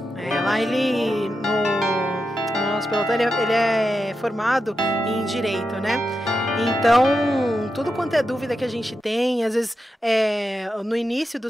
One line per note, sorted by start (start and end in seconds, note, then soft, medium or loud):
0.00 0.28 A3 soft
0.00 0.27 C#4 soft
0.00 0.27 A4 soft
0.31 1.03 D4 medium
0.31 1.39 D5 medium
1.07 2.51 F4 soft
1.07 2.52 A4 soft
1.44 1.62 F5 medium
1.65 1.82 A5 medium
1.82 2.35 G5 medium
2.37 2.55 E5 medium
2.54 3.27 D4 medium
2.54 2.91 F5 medium
2.93 3.28 E5 medium
3.31 4.74 F4 soft
3.31 4.74 A4 soft
3.31 4.37 F5 medium
4.79 5.51 G3 medium
4.79 5.86 E5 medium
5.53 6.24 G4 soft
5.53 6.24 A#4 soft
5.89 6.26 G5 medium
6.26 7.02 A3 medium
6.26 7.00 G4 soft
6.26 7.01 A4 soft
6.26 6.46 F5 medium
6.48 6.66 D5 medium
6.67 7.04 E5 medium
7.05 7.82 D4 medium
7.05 8.58 D5 medium
7.84 9.01 F4 soft
7.84 9.01 A4 soft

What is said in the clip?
É, Porra, lá ele, no, no nosso pelotão, ele, é- ele é formado em Direito, né? Então, tudo quanto é dúvida que a gente tem, às vezes, é, no início do